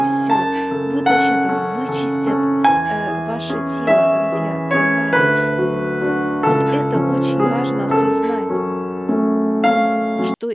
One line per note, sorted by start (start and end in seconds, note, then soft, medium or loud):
0.00 0.25 C#2 soft
0.00 0.34 C#3 soft
0.00 0.34 C#4 soft
0.00 0.34 G#4 soft
0.00 0.31 G#5 medium
0.30 2.64 F#2 medium
0.30 1.08 A5 medium
0.71 1.05 C#3 soft
0.71 1.05 A4 soft
1.06 1.44 C#4 soft
1.06 1.44 A4 soft
1.06 2.66 F#5 medium
1.48 1.83 C#4 soft
1.48 1.84 A4 soft
1.88 2.23 C#3 soft
1.88 2.24 A4 soft
2.27 2.63 C#4 soft
2.27 2.63 A4 soft
2.64 5.12 E2 soft
2.64 3.89 G#5 medium
3.08 3.44 E3 soft
3.08 3.44 G#4 soft
3.50 3.87 C#4 soft
3.50 3.87 G#4 soft
3.87 4.27 C#4 soft
3.87 4.28 G#4 soft
3.87 4.72 E5 medium
4.32 4.69 E3 soft
4.32 4.70 G#4 soft
4.71 5.12 C#4 soft
4.71 5.12 G#4 soft
4.71 5.14 C#5 medium
5.13 6.42 D2 soft
5.13 6.45 B4 medium
5.58 5.97 F#3 soft
5.58 5.97 F#4 soft
6.01 6.42 D4 soft
6.01 6.42 F#4 soft
6.43 7.91 C#2 soft
6.43 7.42 A4 medium
6.94 7.39 F3 soft
6.94 7.40 C#4 soft
7.40 7.91 B3 soft
7.40 7.93 G#4 medium
7.44 7.91 C#4 soft
7.88 10.34 F#2 soft
7.88 9.65 A4 medium
8.50 9.05 F#3 soft
8.50 9.05 C#4 soft
9.09 9.62 A3 soft
9.09 9.62 C#4 soft
9.64 10.14 A3 soft
9.64 10.14 C#4 soft
9.64 10.34 F5 medium
10.18 10.34 F#3 soft
10.18 10.34 C#4 soft